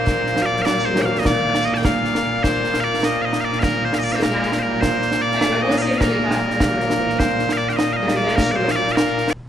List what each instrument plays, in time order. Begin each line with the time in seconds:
Already playing: bagpipes A#2 A#3 C5
0.07 concert bass drum, snare
0.27 snare
0.37 snare
0.42 bagpipes D5 F5
0.57 snare
0.62 bagpipes D5 F5
0.67 snare
0.85 bagpipes C5
0.96 snare
1.02 bagpipes F5 G5
1.15 bagpipes D#5, snare
1.25 bagpipes D5, concert bass drum, snare
1.55 snare
1.65 bagpipes D#5
1.74 bagpipes G5 A5, snare
1.85 bagpipes F5, concert bass drum, snare
2.05 snare
2.15 snare
2.43 bagpipes C5, concert bass drum, snare
2.64 snare
2.74 snare
2.80 bagpipes D5 F5
2.94 snare
3.03 bagpipes D#5, snare
3.22 bagpipes D#5 F5
3.33 snare
3.41 bagpipes D5 F5
3.53 snare
3.59 bagpipes F5, concert bass drum, snare
3.63 bagpipes A#4
3.84 bagpipes C5
3.93 bagpipes F5, snare
3.99 bagpipes D#5
4.04 bagpipes D5
4.12 bagpipes C5 F5, snare
4.22 bagpipes A#4, snare
4.43 snare
4.52 snare
4.59 bagpipes A#4 C5
4.81 bagpipes C5, concert bass drum, snare
5.02 snare
5.12 snare
5.22 bagpipes D5
5.32 snare
5.41 snare
5.62 bagpipes D#5
5.71 snare
5.78 bagpipes D#5 F5
5.91 snare
5.98 bagpipes A#4 F5, concert bass drum, snare
6.31 snare
6.50 snare
6.60 concert bass drum, snare
6.80 snare
6.90 snare
7.10 snare
7.19 bagpipes C5, concert bass drum, snare
7.39 snare
7.49 bagpipes F5, snare
7.57 bagpipes D5
7.69 bagpipes F5 G5, snare
7.77 bagpipes D#5, snare
7.93 bagpipes D#5 F5
8.08 snare
8.17 bagpipes D5
8.28 snare
8.36 bagpipes A#4, concert bass drum, snare
8.51 bagpipes D5
8.56 bagpipes C5
8.68 bagpipes F5, snare
8.76 bagpipes D5
8.88 snare
8.92 bagpipes A#4 F5
8.97 snare
9.18 snare
9.28 snare